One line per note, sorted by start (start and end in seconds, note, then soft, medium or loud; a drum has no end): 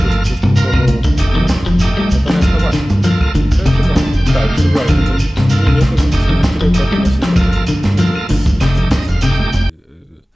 0.00 0.33 G1 medium
0.00 0.23 A#3 medium
0.00 0.23 F4 medium
0.00 0.24 A4 medium
0.12 closed hi-hat soft
0.25 closed hi-hat soft
0.25 claves medium
0.25 shekere medium
0.42 0.78 G2 medium
0.42 0.59 C3 medium
0.42 high conga medium
0.42 shekere soft
0.56 0.85 A#3 medium
0.56 0.85 F4 medium
0.56 0.85 A#4 medium
0.56 closed hi-hat medium
0.56 shekere medium
0.73 0.90 C3 medium
0.73 kick medium
0.73 claves medium
0.87 1.12 A#1 medium
0.87 closed hi-hat soft
0.87 high conga medium
0.87 shekere soft
1.04 1.21 D3 medium
1.04 kick medium
1.04 closed hi-hat soft
1.04 high conga medium
1.04 shekere medium
1.17 1.43 F1 medium
1.17 1.47 A3 medium
1.17 1.47 D#4 medium
1.17 1.47 G4 medium
1.17 closed hi-hat medium
1.17 claves medium
1.17 shekere medium
1.35 1.51 D#3 medium
1.35 low conga medium
1.48 kick medium
1.48 snare medium
1.48 closed hi-hat medium
1.48 high conga medium
1.48 shekere medium
1.66 1.91 F1 medium
1.66 1.82 F3 medium
1.66 shekere soft
1.79 2.09 A3 medium
1.79 2.09 D#4 medium
1.79 2.09 G4 medium
1.79 closed hi-hat medium
1.79 claves medium
1.79 shekere medium
1.97 2.13 G3 medium
1.97 high conga medium
2.10 2.25 C2 medium
2.10 closed hi-hat medium
2.10 shekere medium
2.27 2.44 F3 medium
2.27 snare medium
2.27 closed hi-hat soft
2.27 shekere soft
2.41 2.67 G1 medium
2.41 2.70 A#3 medium
2.41 2.71 F4 medium
2.41 2.71 A4 medium
2.41 kick medium
2.41 closed hi-hat medium
2.41 low conga medium
2.41 claves medium
2.41 shekere medium
2.59 closed hi-hat soft
2.72 2.89 D3 medium
2.72 snare soft
2.72 closed hi-hat soft
2.72 claves medium
2.72 shekere medium
2.89 3.15 G2 medium
2.89 closed hi-hat soft
2.89 high conga medium
2.89 shekere soft
3.03 3.20 F3 medium
3.03 3.32 A#3 medium
3.03 3.32 F4 medium
3.03 3.33 A4 medium
3.03 closed hi-hat medium
3.03 shekere medium
3.21 kick medium
3.21 claves medium
3.35 3.59 G1 medium
3.35 3.51 D3 medium
3.35 closed hi-hat soft
3.35 high conga medium
3.35 shekere soft
3.51 kick medium
3.51 closed hi-hat soft
3.51 shekere medium
3.65 3.90 F1 loud
3.65 3.82 C3 medium
3.65 3.94 A3 medium
3.65 3.94 D#4 medium
3.65 3.95 G4 medium
3.65 closed hi-hat medium
3.65 claves medium
3.65 shekere medium
3.82 closed hi-hat soft
3.82 low conga medium
3.96 4.12 D3 medium
3.96 4.13 A5 medium
3.96 kick medium
3.96 snare medium
3.96 closed hi-hat soft
3.96 high conga medium
3.96 shekere medium
4.13 4.49 F1 medium
4.13 4.27 G5 medium
4.13 closed hi-hat soft
4.13 shekere soft
4.26 4.43 C3 medium
4.26 4.56 A3 medium
4.26 4.56 D#4 medium
4.26 4.57 G4 medium
4.26 4.57 F5 medium
4.26 closed hi-hat medium
4.26 claves medium
4.26 shekere medium
4.44 high conga medium
4.57 4.72 F2 medium
4.57 4.74 D3 medium
4.57 4.88 C5 medium
4.57 closed hi-hat soft
4.57 high conga medium
4.57 shekere medium
4.74 snare medium
4.74 shekere soft
4.88 5.27 G1 medium
4.88 5.05 D3 medium
4.88 5.17 A#3 medium
4.88 5.18 F4 medium
4.88 5.18 A4 medium
4.88 kick loud
4.88 closed hi-hat medium
4.88 low conga medium
4.88 claves medium
4.88 shekere medium
5.06 closed hi-hat soft
5.19 closed hi-hat soft
5.19 claves medium
5.19 shekere medium
5.35 5.73 G2 medium
5.35 5.53 C3 medium
5.35 snare soft
5.35 high conga medium
5.35 shekere soft
5.50 5.79 A#3 medium
5.50 5.80 F4 medium
5.50 5.80 A4 medium
5.50 closed hi-hat medium
5.50 shekere medium
5.67 5.83 C3 medium
5.67 kick medium
5.67 claves medium
5.81 6.07 A#1 medium
5.81 snare soft
5.81 closed hi-hat soft
5.81 high conga medium
5.81 shekere soft
5.98 6.15 D3 medium
5.98 kick medium
5.98 snare soft
5.98 closed hi-hat soft
5.98 low conga medium
5.98 shekere medium
6.12 6.38 F1 loud
6.12 6.41 A3 medium
6.12 6.42 D#4 medium
6.12 6.42 G4 medium
6.12 closed hi-hat medium
6.12 claves medium
6.12 shekere medium
6.29 6.45 D#3 medium
6.29 low conga medium
6.43 kick medium
6.43 snare medium
6.43 closed hi-hat soft
6.43 high conga medium
6.43 shekere medium
6.60 6.85 F1 medium
6.60 6.77 F3 medium
6.60 shekere soft
6.74 7.03 A3 medium
6.74 7.03 D#4 medium
6.74 7.04 G4 medium
6.74 closed hi-hat medium
6.74 claves medium
6.74 shekere medium
6.91 7.08 G3 medium
6.91 high conga medium
7.05 7.19 C2 medium
7.05 closed hi-hat medium
7.05 high conga medium
7.05 shekere medium
7.22 7.39 F3 medium
7.22 snare medium
7.22 closed hi-hat soft
7.22 shekere soft
7.36 7.61 G1 medium
7.36 7.64 A#3 medium
7.36 7.65 F4 medium
7.36 7.65 A4 medium
7.36 kick medium
7.36 closed hi-hat medium
7.36 low conga medium
7.36 claves medium
7.36 shekere medium
7.53 closed hi-hat soft
7.66 7.84 D3 medium
7.66 closed hi-hat soft
7.66 claves medium
7.66 shekere medium
7.83 8.09 G2 medium
7.83 snare soft
7.83 closed hi-hat soft
7.83 high conga medium
7.83 shekere soft
7.97 8.15 F3 medium
7.97 8.26 A#3 medium
7.97 8.27 F4 medium
7.97 8.27 A4 medium
7.97 closed hi-hat medium
7.97 shekere medium
8.15 claves medium
8.29 8.54 G1 medium
8.29 8.46 D3 medium
8.29 open hi-hat medium
8.29 high conga medium
8.29 shekere soft
8.46 kick medium
8.46 closed hi-hat soft
8.46 high conga medium
8.46 low conga medium
8.46 shekere medium
8.60 8.85 F1 medium
8.60 8.77 C3 medium
8.60 8.89 A3 medium
8.60 8.89 D#4 medium
8.60 8.89 G4 medium
8.60 snare soft
8.60 closed hi-hat medium
8.60 claves medium
8.60 shekere medium
8.77 closed hi-hat soft
8.77 low conga medium
8.91 9.07 D#5 medium
8.91 muted clean electric guitar stroke medium
8.91 kick medium
8.91 snare medium
8.91 closed hi-hat soft
8.91 high conga medium
8.91 shekere medium
9.08 9.44 F1 medium
9.08 9.21 F5 medium
9.08 closed hi-hat soft
9.08 shekere soft
9.21 9.39 C3 medium
9.21 9.50 A3 medium
9.21 9.50 D#4 medium
9.21 9.51 G4 medium
9.21 9.70 G5 medium
9.21 closed hi-hat medium
9.21 claves medium
9.21 shekere medium
9.40 high conga medium
9.53 9.67 F1 medium
9.53 closed hi-hat soft
9.53 high conga medium
9.53 shekere medium